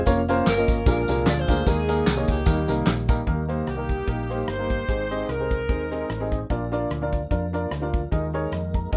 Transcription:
0.06 F1 A#3 C#4 E4 F4 A#4 C#5, kick, closed hi-hat, tambourine
0.13 F4
0.29 A#3 C#4 F4 A#4 C5, closed hi-hat, tambourine
0.46 G1 C#4 F4 A#4, snare, clap, closed hi-hat, tambourine
0.57 A#3 C#4 F4 A#4 D#5
0.68 G#1, kick, snare, closed hi-hat, tambourine
0.86 A#1 A#2 D3 F3 G#3 A#3 D4 F4 G#4 A#4, kick, closed hi-hat, tambourine
1.08 C2 A#3 D4 F4 G#4 A#4, snare, closed hi-hat, tambourine
1.26 D2 D5, snare, clap, closed hi-hat, tambourine
1.39 F4 G#4 C5
1.48 D2 A#3 D4 F4 G#4 A#4, kick, closed hi-hat, tambourine
1.66 D#2 D#3 G3 G#3 A#3 D#4 G#4 A#4, kick, closed hi-hat, tambourine
1.72 G#3
1.88 G#3 A#3 D#4 G#4 A#4, closed hi-hat, tambourine
2.06 C2, snare, clap, closed hi-hat, tambourine
2.17 G#3 A#3 D#4 G#4 C#5
2.28 C#2 A#3 D#4 G4, kick, closed hi-hat, tambourine
2.46 D#2 D#3 G3 A#3 D#4 G4 A#4, kick, closed hi-hat, tambourine
2.68 C2 G3 A#3 D#4 G4 A#4, snare, closed hi-hat, tambourine
2.86 A#1, snare, clap, closed hi-hat, tambourine
3.08 G3 A#3 D#4 G4 A#4, kick, closed hi-hat, tambourine
3.27 D#2 D#3 G3 A#3 D#4 G4 A#4, kick, closed hi-hat
3.49 A#3 D#4 G4 C5, closed hi-hat
3.67 C2 A#3 D#4 G4, cross-stick, closed hi-hat
3.77 A#3 D#4 G4 A#4
3.89 kick, cross-stick, closed hi-hat
4.07 A#1 A#3 D#4 G4 A#4, kick, closed hi-hat
4.30 A#3 D#4 G4 C5, cross-stick, closed hi-hat
4.48 G1 D#4 G4 C5, cross-stick, closed hi-hat
4.59 A#3 D#4 G4 A#4
4.70 kick, closed hi-hat
4.88 G#1 G#2 G#3 C4 D#4 G#4 C5, kick, closed hi-hat
5.11 C4 D#4 G#4 D#5, closed hi-hat
5.29 C2 D#4 A#4, cross-stick, closed hi-hat
5.40 C4 D#4 G#4 C5
5.51 kick, closed hi-hat
5.69 D#2 C4 D#4 G#4 C5, kick, closed hi-hat
5.91 C4 D#4 G#4 D#5, cross-stick, closed hi-hat
6.10 A1, cross-stick, closed hi-hat
6.20 C4 D#4 G#4 D#5
6.32 kick, closed hi-hat
6.50 A#1 A#2 F3 A#3 C4 D4 F4 A#4 D5, kick, closed hi-hat
6.56 D4
6.72 D4 F4 A#4 D5, closed hi-hat
6.90 D2, cross-stick, closed hi-hat
7.02 D4 F4 A#4 D5
7.13 kick, closed hi-hat
7.31 F2 D4 F4 A#4 D5, kick, closed hi-hat
7.53 D4 F4 A#4 D5, cross-stick, closed hi-hat
7.71 D2 G4 C5, cross-stick, closed hi-hat
7.82 D4 F4 A#4 D5
7.94 F4 A#4, kick, closed hi-hat
8.11 D#2 D#3 G#3 A#3 D#4 G#4 A#4 D#5, kick, closed hi-hat
8.34 D#4 G#4 A#4 C#5, closed hi-hat
8.52 F2 D#5, cross-stick, closed hi-hat
8.74 A#5, kick, closed hi-hat
8.92 D#2 D#3 G3 A#3 D#4 G4 A#4 D#5, kick, closed hi-hat

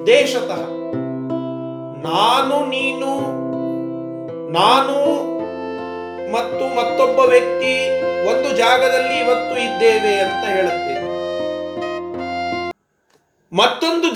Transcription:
Already playing: E3 C4 E4
0.19 C4
0.57 E4
0.93 C3
1.30 E4
2.04 E3
2.43 C4
2.80 E4
3.18 C3
3.53 E4
4.28 E3
4.67 C4
5.05 E4 A#4
5.39 F2 A4
5.78 F4
6.18 C5
6.52 F3 F5
6.89 D#4
7.27 F4 C5
7.63 F2
8.02 F4
8.77 F3
8.82 F5
9.14 D#4
9.53 F4 G5
9.88 F2
10.27 F4
10.69 F5
10.96 D5
11.02 F3
11.06 D#5
11.39 D#4
11.77 F4
11.81 D#5
12.14 F2
12.18 F5
12.52 F4

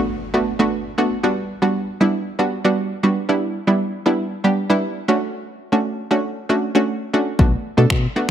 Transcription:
Already playing: A3 B3 D4 F#4, impact
0.34 A3 B3 D4 F#4
0.59 A3 B3 D4 F#4
0.98 A3 B3 D4 F#4
1.23 G3 B3 D4 F#4
1.62 G3 B3 D4 F#4
2.00 G3 B3 D4 E4
2.39 G3 B3 D4 F#4
2.64 G3 B3 D4 F#4
3.03 G3 B3 D4 F#4
3.29 G3 B3 D4 E4
3.67 G3 B3 D4 E4
4.06 G3 B3 D4 E4
4.44 G3 B3 D4 G4
4.70 G3 B3 D4 E4
5.08 A3 C#4 D4 F#4
5.72 A3 C#4 D4 F#4
6.11 A3 C#4 D4 F#4
6.49 A3 C#4 D4 F#4
6.75 A3 C#4 D4 F#4
7.13 A3 C#4 D4 F#4
7.39 B1 A3 B3 D4 F#4, kick
7.77 B2 A3 B3 D4 A4
7.90 B2, finger snap, kick
8.16 A3 B3 D4 F#4

